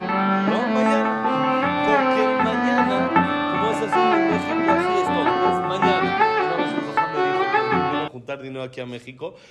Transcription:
0.00 0.80 A2 medium
0.00 1.34 D3 medium
0.00 0.26 A3 medium
0.09 0.49 G3 medium
0.09 tabla na medium
0.26 1.87 A3 medium
0.47 0.60 A3 medium
0.47 tabla te medium
0.60 0.68 B3 medium
0.67 1.05 A3 medium
0.67 tabla te medium
0.80 2.95 A2 medium
0.86 tabla na medium
1.05 tabla na medium
1.24 1.65 C4 medium
1.24 tabla tin medium
1.34 3.48 D3 medium
1.44 tabla na medium
1.63 2.00 D4 loud
1.63 tabla na medium
1.63 tabla ge medium
1.83 tabla ge medium
1.87 2.42 A3 medium
2.00 2.20 C4 loud
2.00 tabla na medium
2.20 2.41 C4 medium
2.20 tabla na medium
2.39 4.03 A3 medium
2.39 2.47 B3 medium
2.39 tabla na medium
2.39 tabla ge medium
2.45 2.53 C4 medium
2.52 2.80 B3 medium
2.58 tabla te medium
2.78 3.10 C4 medium
2.78 tabla na medium
2.78 tabla ge medium
2.95 5.08 A2 medium
2.95 tabla ge medium
3.10 3.19 E4 medium
3.16 3.74 D4 medium
3.16 tabla na loud
3.16 tabla ge loud
3.49 5.62 D3 medium
3.55 tabla na medium
3.55 tabla ge medium
3.73 tabla te medium
3.92 4.14 F#4 loud
3.92 tabla na medium
4.03 4.57 A3 medium
4.11 4.34 E4 medium
4.11 tabla na medium
4.31 4.52 D4 medium
4.31 tabla tin medium
4.31 tabla ge medium
4.49 4.72 E4 medium
4.49 tabla na medium
4.57 6.16 A3 medium
4.57 tabla ke medium
4.68 5.07 F#4 medium
4.68 tabla na medium
4.68 tabla ge medium
5.07 7.21 A2 medium
5.07 5.28 D4 medium
5.07 tabla tin medium
5.07 tabla ge medium
5.26 5.45 F#4 medium
5.26 tabla na medium
5.36 tabla ke medium
5.45 tabla tin medium
5.45 tabla ge medium
5.62 7.76 D3 medium
5.62 tabla na medium
5.82 6.03 F#4 medium
5.82 tabla na medium
5.82 tabla ge medium
6.01 6.21 G4 medium
6.01 tabla ge medium
6.16 6.68 A3 medium
6.16 6.40 A4 loud
6.21 tabla na medium
6.39 6.57 F#4 medium
6.58 6.76 D4 medium
6.58 tabla te medium
6.68 8.08 A3 medium
6.78 tabla te medium
6.97 tabla na medium
7.16 7.35 F#4 medium
7.22 8.08 A2 medium
7.34 7.55 G4 loud
7.34 tabla tin medium
7.54 7.75 A4 medium
7.54 tabla na medium
7.72 7.91 F#4 medium
7.72 tabla na medium
7.72 tabla ge medium
7.77 8.08 D3 medium
7.92 8.08 D4 medium

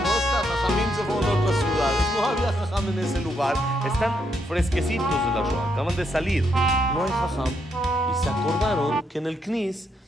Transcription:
0.01 0.42 B1 medium
0.01 0.39 C#4 medium
0.01 0.41 C#5 loud
0.01 kick soft
0.05 ride medium
0.42 0.81 A#1 loud
0.42 0.69 A#3 medium
0.42 0.70 A#4 medium
0.42 kick soft
0.42 hi-hat pedal medium
0.42 ride medium
0.67 1.07 G#3 medium
0.67 1.08 G#4 loud
0.67 snare medium
0.67 ride medium
0.83 1.20 F#1 medium
1.07 1.57 B3 medium
1.07 1.57 C#4 medium
1.07 1.58 D#4 medium
1.07 1.58 F#4 medium
1.07 1.58 A#4 medium
1.07 snare soft
1.20 1.59 G#1 loud
1.20 1.44 F#3 medium
1.20 1.46 F#4 medium
1.20 kick soft
1.20 hi-hat pedal medium
1.20 ride medium
1.45 1.61 A#3 medium
1.45 1.64 A#4 medium
1.45 ride soft
1.59 1.98 A#1 medium
1.59 2.77 G#3 medium
1.59 1.84 B3 medium
1.59 1.84 D4 medium
1.59 1.84 F4 medium
1.59 2.78 G#4 medium
1.59 1.84 G#4 medium
1.59 1.84 A#4 medium
1.59 kick soft
1.59 ride medium
1.74 snare soft
1.87 snare soft
1.99 2.37 D2 medium
1.99 kick soft
1.99 hi-hat pedal medium
1.99 ride medium
2.25 2.37 B3 medium
2.25 2.38 D4 medium
2.25 2.38 F4 medium
2.25 2.38 G#4 medium
2.25 2.38 B4 medium
2.25 ride medium
2.37 2.76 F2 medium
2.37 kick soft
2.37 ride medium
2.76 3.15 G#2 medium
2.76 kick soft
2.76 hi-hat pedal medium
2.76 ride medium
3.02 3.15 C4 medium
3.02 3.15 C#4 medium
3.02 3.15 F4 medium
3.02 3.15 G#4 medium
3.02 3.15 C5 medium
3.02 snare soft
3.02 ride soft
3.15 3.53 A#2 medium
3.15 kick soft
3.15 ride medium
3.29 snare soft
3.42 3.79 C#4 medium
3.42 snare soft
3.55 3.93 C3 medium
3.55 kick soft
3.55 hi-hat pedal soft
3.55 ride medium
3.80 3.96 G#3 medium
3.80 ride soft
3.94 4.32 G#2 medium
3.94 4.20 A#3 medium
3.94 kick soft
3.94 ride medium
4.18 4.31 A#3 medium
4.18 4.31 C#4 medium
4.18 4.32 F4 medium
4.18 4.32 G#4 medium
4.18 4.32 C5 medium
4.33 4.71 F2 medium
4.33 kick soft
4.33 hi-hat pedal medium
4.33 ride medium
4.59 kick medium
4.59 ride soft
4.71 5.10 D#2 medium
4.71 5.31 A#3 medium
4.71 5.31 C#4 medium
4.71 5.31 D#4 medium
4.71 5.32 F4 medium
4.71 5.32 F#4 medium
4.71 kick soft
4.71 ride medium
4.85 snare soft
4.97 5.34 C#4 medium
4.97 snare soft
5.11 5.49 A#1 medium
5.11 kick soft
5.11 hi-hat pedal medium
5.11 ride medium
5.37 5.53 G#3 medium
5.37 5.49 A#3 medium
5.37 5.49 C4 medium
5.37 5.50 D#4 medium
5.37 5.49 F#4 medium
5.37 5.50 A#4 medium
5.50 5.88 G#1 medium
5.50 5.77 A#3 medium
5.50 kick soft
5.50 ride medium
5.89 6.27 F#1 medium
5.89 kick soft
5.89 hi-hat pedal medium
5.89 ride medium
6.16 ride soft
6.28 6.66 F1 medium
6.28 kick soft
6.28 ride medium
6.42 snare soft
6.54 6.90 C4 loud
6.54 snare soft
6.68 6.91 C2 medium
6.68 kick soft
6.68 hi-hat pedal medium
6.68 ride medium
6.92 7.06 G#3 medium
6.92 muted upright bass stroke soft
7.06 7.44 C#2 medium
7.06 7.24 A#3 medium
7.06 kick soft
7.06 ride medium
7.31 7.43 C4 medium
7.31 7.43 C#4 medium
7.31 7.44 D#4 medium
7.31 7.44 F4 medium
7.31 7.44 G#4 medium
7.45 7.83 D#2 medium
7.45 kick soft
7.45 hi-hat pedal medium
7.45 ride medium
7.71 8.28 B3 medium
7.71 ride soft
7.84 8.22 F2 medium
7.84 kick soft
7.84 ride medium
8.22 8.61 G#2 medium
8.22 8.88 C#4 medium
8.22 kick soft
8.22 hi-hat pedal medium
8.22 ride medium
8.35 snare soft
8.48 snare soft
8.48 ride medium
8.61 9.00 A#2 medium
8.61 kick soft
8.61 ride medium
8.87 8.99 G#3 medium
8.87 9.00 A#3 medium
8.87 9.00 C#4 medium
8.87 9.00 D4 medium
8.87 9.01 D4 medium
8.87 9.00 F#4 medium

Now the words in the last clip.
No está. Jajamim se fueron a otras ciudades. No había jajam en ese lugar. Están fresquecitos de la Shoah. Acaban de salir. No hay jajam. Y se acordaron que en el CNIS